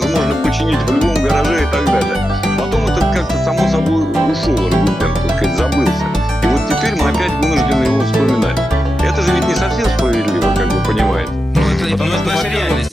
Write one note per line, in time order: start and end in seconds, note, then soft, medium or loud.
0.00 0.31 D2 medium
0.00 0.14 D3 medium
0.00 0.16 A3 medium
0.00 0.15 D4 medium
0.00 0.15 D5 loud
0.15 0.29 D3 medium
0.15 0.30 A3 loud
0.15 0.25 C4 medium
0.15 0.30 C4 medium
0.15 0.30 D4 medium
0.15 0.25 F#4 medium
0.15 0.28 F#4 loud
0.15 0.25 D5 loud
0.15 0.31 E5 medium
0.15 0.25 A5 loud
0.30 0.44 C4 medium
0.30 0.59 D4 medium
0.30 0.43 F#4 medium
0.30 0.45 F5 medium
0.44 0.88 A1 medium
0.44 0.98 A2 medium
0.44 0.84 D3 medium
0.44 0.59 F#5 loud
0.59 0.87 D4 medium
0.59 0.73 A4 medium
0.72 0.86 D3 medium
0.72 0.87 A3 medium
0.72 0.82 C4 medium
0.72 1.01 C4 medium
0.72 0.87 C4 medium
0.72 0.82 F#4 medium
0.72 0.86 F#4 medium
0.72 0.87 C5 medium
0.72 0.82 D5 loud
0.72 0.82 A5 loud
0.87 1.01 C4 medium
0.87 1.29 D4 medium
0.87 1.00 F#4 medium
0.87 1.01 E5 loud
1.01 1.45 G1 medium
1.01 1.55 G2 loud
1.01 1.41 D3 medium
1.01 1.15 D5 medium
1.16 1.43 G3 medium
1.16 1.29 D#5 loud
1.29 1.43 D3 medium
1.29 1.44 G3 loud
1.29 1.39 B3 medium
1.29 1.44 B3 medium
1.29 1.56 D4 medium
1.29 1.39 G4 loud
1.29 1.43 G4 loud
1.29 1.39 D5 loud
1.29 1.44 E5 loud
1.29 1.39 G5 loud
1.44 1.84 G3 medium
1.44 1.58 B3 medium
1.44 1.57 G4 medium
1.44 1.58 F#5 loud
1.58 2.02 D2 medium
1.58 1.85 D3 medium
1.58 1.98 D4 medium
1.58 1.72 G5 loud
1.73 2.00 G4 medium
1.73 1.86 B4 medium
1.86 2.13 D3 medium
1.86 2.15 G3 medium
1.86 2.14 G3 loud
1.86 1.96 B3 loud
1.86 2.14 B3 loud
1.86 1.96 G4 loud
1.86 2.14 G4 medium
1.86 2.01 D5 medium
1.86 1.96 D5 loud
1.86 1.96 G5 loud
2.01 2.15 G4 medium
2.01 2.14 G5 loud
2.14 2.37 G1 medium
2.14 2.70 G2 medium
2.14 2.43 D4 medium
2.14 2.24 F#5 medium
2.24 2.34 E5 medium
2.30 3.70 G4 medium
2.34 2.43 F#5 medium
2.43 2.68 G1 medium
2.43 2.58 D3 medium
2.43 2.58 G3 medium
2.43 2.53 B3 medium
2.43 2.58 B3 medium
2.43 2.84 D4 medium
2.43 2.53 G4 medium
2.43 2.57 G4 medium
2.43 2.53 D5 medium
2.43 2.58 G5 loud
2.43 2.53 G5 loud
2.58 3.00 G3 medium
2.58 2.73 B3 soft
2.58 2.72 G4 medium
2.58 2.72 F#5 medium
2.72 2.96 A1 medium
2.72 2.99 D3 medium
2.72 3.13 B3 medium
2.72 2.87 G5 loud
2.87 3.14 D4 medium
2.87 3.00 F#5 medium
3.00 3.25 B1 medium
3.00 3.15 D3 medium
3.00 3.72 G3 medium
3.00 3.15 G3 medium
3.00 3.10 B3 medium
3.00 3.15 B3 medium
3.00 3.10 G4 loud
3.00 3.14 G4 medium
3.00 3.10 D5 medium
3.00 3.15 E5 medium
3.00 3.10 G5 loud
3.15 3.29 B3 medium
3.15 3.29 D4 medium
3.15 3.28 G4 medium
3.15 3.29 D#5 medium
3.29 3.73 C2 medium
3.29 3.84 C3 medium
3.29 3.57 E4 medium
3.29 3.83 E5 medium
3.57 3.85 E3 medium
3.57 3.85 G3 loud
3.57 3.67 C4 medium
3.57 3.85 C4 loud
3.57 3.67 E4 medium
3.57 4.01 E4 medium
3.57 3.86 E4 loud
3.57 3.67 C5 medium
3.57 3.67 G5 medium
3.72 4.12 G3 medium
3.86 4.30 G1 medium
3.86 4.40 G2 medium
3.86 4.27 C4 medium
4.01 4.29 E4 medium
4.14 4.41 E3 medium
4.14 4.42 G3 medium
4.14 4.24 C4 medium
4.14 4.42 C4 medium
4.14 4.24 E4 medium
4.14 4.42 E4 medium
4.14 4.24 C5 loud
4.14 4.24 G5 loud
4.29 4.58 E4 medium
4.43 4.87 A1 medium
4.43 4.97 A2 medium
4.43 4.83 G3 medium
4.57 4.71 E4 medium
4.57 4.97 E4 medium
4.71 4.86 E3 medium
4.71 4.86 G3 loud
4.71 4.81 A3 medium
4.71 5.12 C#4 medium
4.71 4.86 C#4 medium
4.71 4.81 E4 medium
4.71 4.85 E4 medium
4.71 4.86 G4 medium
4.71 4.81 C#5 loud
4.71 4.81 G5 loud
4.86 5.26 G3 medium
4.86 5.00 C#4 medium
4.86 4.99 E4 medium
4.86 5.00 B4 loud
5.00 5.44 E1 medium
5.00 5.27 B2 medium
5.00 5.41 G4 medium
5.00 5.15 C#5 medium
5.15 5.55 C#4 medium
5.15 5.29 D5 loud
5.28 5.56 C#3 medium
5.28 5.38 A3 loud
5.28 5.38 E4 loud
5.28 5.57 E4 medium
5.28 5.38 C#5 loud
5.28 5.43 E5 medium
5.28 5.39 G5 loud
5.44 5.57 G3 medium
5.44 5.57 G5 loud
5.57 6.01 D2 medium
5.57 6.12 D3 medium
5.57 5.71 D4 medium
5.57 5.72 F#5 medium
5.72 5.85 D4 medium
5.72 5.86 G5 loud
5.86 6.13 F#3 medium
5.86 5.95 A3 medium
5.86 6.13 A3 loud
5.86 6.13 D4 medium
5.86 6.13 D4 loud
5.86 5.95 E4 medium
5.86 6.14 E4 loud
5.86 5.95 D5 loud
5.86 5.96 F#5 loud
5.86 6.00 A5 medium
6.00 6.42 A3 medium
6.00 6.14 A#5 loud
6.14 6.59 A1 medium
6.14 6.69 A2 medium
6.14 6.28 D4 medium
6.14 6.29 A5 medium
6.29 6.56 D4 medium
6.29 6.42 G5 loud
6.42 6.70 F#3 medium
6.42 6.52 A3 medium
6.42 6.71 A3 medium
6.42 6.70 A3 medium
6.42 6.70 D4 medium
6.42 6.52 E4 loud
6.42 6.71 E4 medium
6.42 6.52 D5 loud
6.42 6.57 F#5 medium
6.42 6.52 F#5 loud
6.57 6.71 D4 medium
6.57 6.70 E5 loud
6.70 6.93 D2 medium
6.70 6.98 D3 medium
6.70 6.77 G3 medium
6.70 6.85 F#5 medium
6.77 7.00 A3 medium
6.85 6.99 G5 loud
6.99 7.24 D2 medium
6.99 7.14 D3 medium
6.99 7.09 A3 medium
6.99 7.14 A3 medium
6.99 7.27 D4 medium
6.99 7.14 D4 medium
6.99 7.09 F#4 loud
6.99 7.13 F#4 loud
6.99 7.09 D5 loud
6.99 7.10 F#5 loud
6.99 7.14 A5 loud
7.14 7.72 A3 medium
7.14 7.28 D4 soft
7.14 7.27 F#4 medium
7.14 7.28 A#5 loud
7.28 7.53 C2 medium
7.28 7.83 A2 medium
7.28 7.42 D4 medium
7.28 7.42 A5 loud
7.43 7.56 D4 medium
7.43 7.57 G5 loud
7.56 7.81 B1 medium
7.56 7.84 D3 medium
7.56 7.66 A3 loud
7.56 7.84 A3 medium
7.56 7.85 D4 medium
7.56 7.84 D4 medium
7.56 7.66 F#4 loud
7.56 7.85 F#4 loud
7.56 7.66 D5 loud
7.56 7.71 F#5 medium
7.56 7.66 F#5 loud
7.71 8.03 A3 medium
7.71 7.85 E5 medium
7.85 8.29 A1 medium
7.85 8.39 A2 medium
7.85 8.12 E4 medium
7.85 8.00 C#5 medium
8.00 8.13 E4 medium
8.00 8.39 G4 medium
8.13 8.28 E3 medium
8.13 8.23 A3 medium
8.13 8.28 A3 medium
8.13 8.28 C#4 loud
8.13 8.54 E4 medium
8.13 8.23 E4 medium
8.13 8.27 E4 medium
8.13 8.28 A4 medium
8.13 8.23 C#5 loud
8.13 8.23 A5 loud
8.28 8.68 A3 medium
8.28 8.42 C#4 medium
8.28 8.41 E4 medium
8.28 8.41 C#5 medium
8.42 8.66 B1 medium
8.42 8.69 B2 medium
8.42 8.82 C#4 medium
8.42 8.56 C#5 medium
8.57 8.96 E4 medium
8.57 8.65 E5 loud
8.70 8.95 C#2 medium
8.70 8.98 C#3 medium
8.70 8.80 A3 medium
8.70 8.80 E4 medium
8.70 8.99 G4 medium
8.70 8.80 C#5 medium
8.70 8.80 A5 loud
8.85 8.99 C#4 medium
8.99 9.43 D2 medium
8.99 9.26 D3 medium
8.99 9.14 D4 medium
8.99 9.14 A5 medium
9.14 9.27 D4 medium
9.14 9.27 G5 loud
9.27 9.54 D3 medium
9.27 9.55 A3 medium
9.27 9.37 C4 medium
9.27 9.55 C4 medium
9.27 9.70 D4 medium
9.27 9.37 F#4 medium
9.27 9.56 F#4 loud
9.27 9.37 D5 loud
9.27 9.42 F#5 loud
9.27 9.37 A5 loud
9.42 9.82 A3 medium
9.42 9.55 E5 loud
9.56 9.80 B1 medium
9.56 9.83 B2 medium
9.56 9.96 C4 medium
9.56 9.70 F#5 loud
9.71 9.84 D4 medium
9.71 9.84 A4 medium
9.84 10.09 A1 medium
9.84 10.12 A2 medium
9.84 9.94 C4 medium
9.84 10.28 D4 medium
9.84 9.94 F#4 loud
9.84 9.99 C5 medium
9.84 9.94 D5 loud
9.84 9.94 A5 loud
9.99 10.13 C4 medium
9.99 10.12 E5 loud
10.13 10.35 G1 loud
10.13 10.67 G2 medium
10.13 10.40 G3 medium
10.13 10.27 D5 medium
10.28 10.68 D4 medium
10.28 10.41 D#5 loud
10.41 10.66 G1 medium
10.41 10.55 D3 medium
10.41 10.82 G3 medium
10.41 10.56 G3 medium
10.41 10.51 B3 medium
10.41 10.56 B3 loud
10.41 10.51 G4 loud
10.41 10.55 G4 loud
10.41 10.51 D5 loud
10.41 10.55 E5 medium
10.41 10.51 G5 loud
10.56 10.70 B3 soft
10.56 10.69 G4 medium
10.56 10.96 G4 medium
10.56 10.69 F#5 loud
10.70 10.94 A1 medium
10.70 10.96 D3 medium
10.70 11.10 D4 medium
10.70 10.85 G5 loud
10.84 11.24 B3 medium
10.84 10.93 B4 loud
10.97 11.23 B1 medium
10.97 11.12 D3 medium
10.97 11.13 G3 medium
10.97 11.27 G3 medium
10.97 11.08 B3 loud
10.97 11.13 B3 loud
10.97 11.08 G4 medium
10.97 11.11 G4 loud
10.97 11.08 D5 loud
10.97 11.08 G5 loud
11.13 11.27 B3 medium
11.13 11.27 D4 medium
11.13 11.26 G4 medium
11.27 11.71 C2 medium
11.27 11.81 C3 medium
11.55 11.82 E3 medium
11.55 11.83 G3 loud
11.55 11.62 G3 medium
11.55 11.63 C4 medium
11.55 11.83 D4 medium
11.55 11.63 D4 medium
11.55 11.83 E4 medium
11.84 12.28 G1 medium
11.84 12.38 G2 medium
11.99 12.13 C5 medium
12.11 12.39 E3 medium
12.11 12.40 G3 medium
12.11 12.19 G3 medium
12.11 12.20 C4 medium
12.11 12.40 D4 medium
12.11 12.20 D4 medium
12.11 12.40 E4 medium
12.11 12.26 E5 loud
12.27 12.42 G5 loud
12.41 12.85 D2 medium
12.41 12.68 D3 medium
12.41 12.57 F#5 loud
12.56 12.71 E5 loud
12.69 12.89 D3 medium
12.69 12.89 A3 medium
12.69 12.76 A3 medium
12.69 12.89 D4 loud
12.69 12.77 D4 medium
12.69 12.89 F#4 loud
12.69 12.84 D5 medium
12.84 12.89 C5 medium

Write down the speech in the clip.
же можно починить в любом гараже и так далее. Потом этот как-то само собой ушел аргумент, так сказать, забылся. И вот теперь мы опять вынуждены его вспоминать. Это же ведь не совсем справедливо, как вы понимаете. Ну, это, Потому ну, это что, наша реальность.